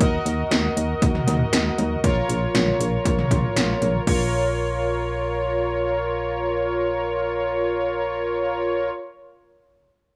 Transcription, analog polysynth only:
0.00 F#4 A#4 D#5
2.04 F4 A#4 C#5
4.07 F4 A#4 C#5

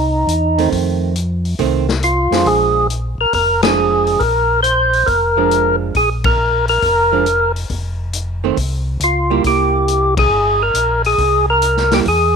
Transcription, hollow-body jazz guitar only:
0.58 D#3 A3 C4
1.59 D#3 A3 C4
2.32 F3 G#3 D4
3.63 F3 G#3 D4
5.37 F3 G#3 D4
7.12 F3 G#3 D4
8.44 D#3 A3 C4
9.30 G3 A#3 E4
9.46 A#3 E4
11.92 G3 A#3 E4

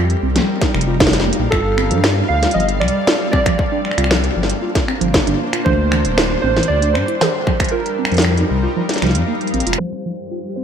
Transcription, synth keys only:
1.51 A4
2.28 F5
2.54 D#5
2.80 D5
3.32 D5
5.65 C5
6.42 C5
6.68 D5
6.94 C5
7.71 A#4
9.78 C5
10.56 C5

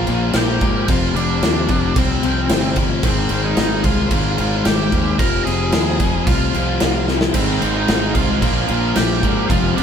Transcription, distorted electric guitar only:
0.07 A#2 F3 A#3
0.34 A#2 F3 A#3
0.61 A#2 F3 A#3
0.88 F2 C3 F3
1.15 F2 C3 F3
1.43 F2 C3 F3
1.70 F2 C3 F3
1.96 F2 C3 F3
2.23 F2 C3 F3
2.50 F2 C3 F3
2.76 F2 C3 F3
3.03 G#2 D#3 G#3
3.30 G#2 D#3 G#3
3.58 G#2 D#3 G#3
3.85 G#2 D#3 G#3
4.12 G#2 D#3 G#3
4.38 G#2 D#3 G#3
4.65 G#2 D#3 G#3
4.93 G#2 D#3 G#3
5.20 F2 C3 F3
5.46 F2 C3 F3
5.73 F2 C3 F3
6.00 F2 C3 F3
6.26 F2 C3 F3
6.54 F2 C3 F3
6.81 F2 C3 F3
7.09 F2 C3 F3
7.35 G#2 D#3 G#3
7.62 G#2 D#3 G#3
7.89 G#2 D#3 G#3
8.16 G#2 D#3 G#3
8.42 A#2 F3 A#3
8.69 A#2 F3 A#3
8.95 A#2 F3 A#3
9.23 A#2 F3 A#3
9.50 F2 C3 F3
9.77 F2 C3 F3

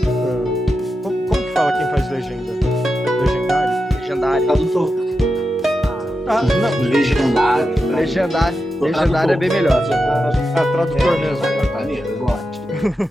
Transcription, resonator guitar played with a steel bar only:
1.34 C#5
1.56 F#5
2.85 C#5
3.07 B4
3.27 C#5
3.49 F#5
5.64 D#5
6.50 C#5
6.72 C#5
6.94 A#4
7.15 G#4
7.36 F#4
9.50 C#5
9.71 E5
9.91 F#5
10.57 B4
11.00 C#5
11.43 C#5

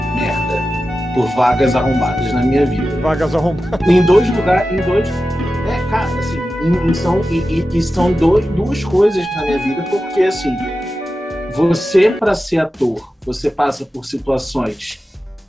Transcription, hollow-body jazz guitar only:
Already playing: B3 D4 F#4 A4 D5
0.17 B3 D4 F#4
0.23 A4 C#5
1.67 B3 D4
1.71 F#4 A4 C#5
2.79 B3 D4 F#4
2.84 A4 C#5
4.28 B3 E4 G#4
4.34 A4 C#5
5.39 B3 E4 G#4
5.45 A4 C#5
6.88 B3 E4
6.93 G#4 A4
6.97 C#5
7.99 B3 E4 G#4
8.05 A4 C#5
9.49 B3 D4
9.53 F#4 A4 C#5
10.60 B3 D4 F#4
10.66 A4 B4
12.09 B3 D4 F#4
12.15 A4

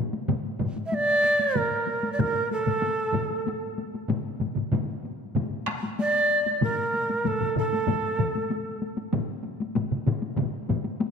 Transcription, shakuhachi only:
0.86 E5
0.94 D5
1.56 A#4
2.13 D5
2.20 A#4
2.52 A4
6.00 D5
6.63 A#4
7.27 A4
7.58 A4

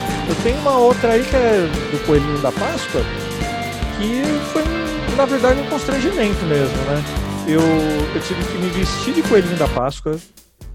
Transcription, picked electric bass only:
0.07 A1
0.28 G1
0.49 G1
0.90 G1
1.32 G1
1.64 F1
2.05 A#1
2.15 G1
2.57 G1
2.99 G1
3.50 G1
3.82 D2
4.24 D2
4.65 D2
4.97 C2
5.39 F#2
5.49 D2
5.91 D2
6.33 D2
6.85 D2
7.17 G1
7.59 G1
8.00 G1
8.32 F1
8.74 A#1
8.83 G1
9.25 G1
9.66 G1

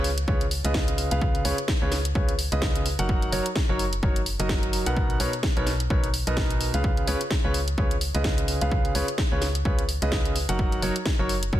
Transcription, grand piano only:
0.28 C#3 F4 G#4 B4 C#5
0.64 C#3 F4 G#4 B4 D#5
1.11 C#3 F4 G#4 B4 F5
1.45 C#3 F4 G#4 B4 C#5
1.82 C#3 F4 G#4 B4 C#5
2.15 C#3 F4 G#4 B4 C#5
2.52 C#3 F4 G#4 B4 D#5
2.99 F#3 D#4 F#4 A#4 F#5
3.32 F#3 D#4 F#4 A#4 C#5
3.69 F#3 D#4 F#4 A#4 C#5
4.03 F#3 D#4 F#4 A#4 C#5
4.40 F#3 D#4 F#4 A#4 D#5
4.86 B2 D#4 A#4 B4 F#5
5.20 B2 D#4 A#4 B4 C#5
5.57 B2 D#4 A#4 B4 C#5
5.90 B2 D#4 A#4 B4 C#5
6.27 B2 D#4 A#4 B4 D#5
6.74 C#3 F4 G#4 B4 F5
7.07 C#3 F4 G#4 B4 C#5
7.44 C#3 F4 G#4 B4 C#5
7.78 C#3 F4 G#4 B4 C#5
8.15 C#3 F4 G#4 B4 D#5
8.61 C#3 F4 G#4 B4 F5
8.95 C#3 F4 G#4 B4 C#5
9.32 C#3 F4 G#4 B4 C#5
9.65 C#3 F4 G#4 B4 C#5
10.02 C#3 F4 G#4 B4 D#5
10.49 F#3 D#4 F#4 A#4 F#5
10.82 F#3 D#4 F#4 A#4 C#5
11.19 F#3 D#4 F#4 A#4 C#5
11.53 F#3 D#4 F#4 A#4 C#5

